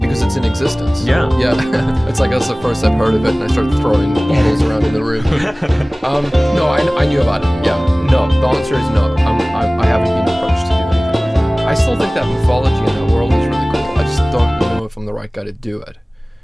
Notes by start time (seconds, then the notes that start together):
Already playing: A#3 F4 G4
0.00 G1 G2 D3 F3 A#3 D4 G4
0.21 G2 D3 F3 A#3 D4 A#4, kick, closed hi-hat, tambourine
0.42 F2 D3 F3 A#3 D4 A#4, kick, closed hi-hat, tambourine
0.65 A#1 D5, snare, closed hi-hat, tambourine
0.86 G1 G2 D3 F3 A#3 D4, kick, closed hi-hat, tambourine
1.08 A1 E3 G3 A3 C4 E4 G4 A4, kick, closed hi-hat, tambourine
1.30 A1 C5, kick, closed hi-hat, tambourine
1.41 G3 C4 E4
1.51 G4, snare, closed hi-hat, tambourine
1.74 A1 A2 E3 G3 C4 E4 A4, snare, closed hi-hat, tambourine
1.95 A2 E3 G3 C4 E4, kick, closed hi-hat, tambourine
2.18 G2 E3 G3 C4 E4 G4, kick, closed hi-hat, tambourine
2.40 G4, snare, closed hi-hat, tambourine
2.61 A1 A2 E3 G3 C4 E4, closed hi-hat, tambourine
2.82 D2 D3 A3 C4 D4 F4, kick, closed hi-hat
2.87 F4
3.06 D2 A3 A4, closed hi-hat, tambourine
3.15 A3 C4 F4
3.25 C4 F4, snare, closed hi-hat, tambourine
3.48 D2 D3 A3 C4 F4 G4, kick, closed hi-hat, tambourine
3.69 D3 A3 C4 D4 F4 A4, kick, closed hi-hat, tambourine
3.92 C3 D3 A3 C4 F4 A4, kick, closed hi-hat, tambourine
4.15 F2 C5, snare, closed hi-hat, tambourine
4.37 C2 D3 A3 C4 F4, kick, closed hi-hat, tambourine
4.58 D2 D3 A3 C4 F4, kick, snare, crash
4.80 D2 A3 C4 F4, kick, snare
5.24 D2 D3 A3 C4 F4, kick, snare
5.68 D2 D3 A3 C4 F4, kick, snare, crash
5.91 snare
6.02 snare
6.13 snare
6.23 snare
6.32 D2 D3 A3 C4 D4 F4 A4 C5, kick, crash, tambourine
6.55 A4, hi-hat pedal, open hi-hat, tambourine
6.66 A3 C4 F4
6.77 F4, snare, hi-hat pedal, open hi-hat, tambourine
6.98 D2 D3 A3 C4 F4 G4, kick, snare, hi-hat pedal, open hi-hat
7.20 A4 D5, kick, hi-hat pedal, open hi-hat, tambourine
7.42 E2 D3 A3 C4 F4 A4, kick, hi-hat pedal, open hi-hat, tambourine
7.64 E2 D3 A3 C4 F4 C5, snare, hi-hat pedal, open hi-hat, tambourine
7.76 A3 C4 F4
7.87 F2, kick, hi-hat pedal, open hi-hat, tambourine
8.08 D2 D3 A3 C4 F4 A4 C5, kick, hi-hat pedal, open hi-hat, tambourine
8.29 C5, kick, hi-hat pedal, open hi-hat, tambourine
8.41 A3 C4 F4
8.51 G4, snare, hi-hat pedal, open hi-hat, tambourine
8.73 D2 D3 A3 C4 F4 A4, hi-hat pedal, open hi-hat
8.96 kick, hi-hat pedal, open hi-hat, tambourine
9.16 D3 A3 C4 F4 A5, kick, hi-hat pedal, open hi-hat, tambourine
9.39 E2 D3 A3 C4 F4, snare, hi-hat pedal, open hi-hat, tambourine
9.50 A3 C4 F4
9.60 E2 F5, hi-hat pedal, open hi-hat, tambourine
9.80 F2 F3 A3 C4 E4 F4 E5, kick, hi-hat pedal, open hi-hat
9.85 A4
10.05 A4, hi-hat pedal, open hi-hat, tambourine
10.15 A3 C4 E4
10.24 E4 F5, snare, hi-hat pedal, open hi-hat, tambourine
10.48 F2 F3 A3 C4 E4 F4, kick, hi-hat pedal, open hi-hat
10.70 A4 E5, kick, hi-hat pedal, open hi-hat, tambourine
10.91 F3 A3 C4 E4 A4, kick, hi-hat pedal, open hi-hat, tambourine
11.12 A2 F3 A3 C4 E4 C#5, snare, hi-hat pedal, open hi-hat, tambourine
11.24 A3 C4 E4
11.34 A1 A2 E3 G3 C#4 E4 G4 A4, kick, hi-hat pedal, open hi-hat, tambourine
11.57 A4 E5, hi-hat pedal, open hi-hat, tambourine
11.79 C#5, kick, hi-hat pedal, open hi-hat, tambourine
11.89 G3 C#4 E4
12.00 G4 A5, snare, hi-hat pedal, open hi-hat, tambourine
12.21 A1 E3 G3 C#4 E4 A4, hi-hat pedal, open hi-hat
12.43 kick, hi-hat pedal, open hi-hat, tambourine
12.65 E3 G3 C#4 E4 G4, kick, hi-hat pedal, open hi-hat, tambourine
12.86 G1 E3 G3 C#4 E4 G4, snare, hi-hat pedal, open hi-hat, tambourine
12.97 G3 C#4 E4
13.08 A1, kick, hi-hat pedal, open hi-hat, tambourine
13.29 D2 D3 A3 C4 D4 F4 A5, kick, hi-hat pedal, open hi-hat, tambourine
13.33 A4
13.52 A4, hi-hat pedal, open hi-hat, tambourine
13.63 A3 C4 F4
13.74 F4, snare, hi-hat pedal, open hi-hat, tambourine
13.96 D2 D3 A3 C4 F4 G4 G5, kick, hi-hat pedal, open hi-hat
14.17 A4 F5, kick, hi-hat pedal, open hi-hat, tambourine
14.39 D3 A3 C4 F4 A4 F5, kick, hi-hat pedal, open hi-hat, tambourine
14.61 F2 D3 A3 C4 F4 C5, snare, hi-hat pedal, open hi-hat, tambourine
14.71 A3 C4 F4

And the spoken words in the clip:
Because it's in existence? Yeah. yeah. it's like that's the first I've heard of it, and I start throwing bottles around in the room. Um, no, I, I knew about it. Yeah, no. The answer is no. I'm, I'm I haven't been approached to do anything with it. I still think that mythology in that world is really cool. I just don't know if I'm the right guy to do it.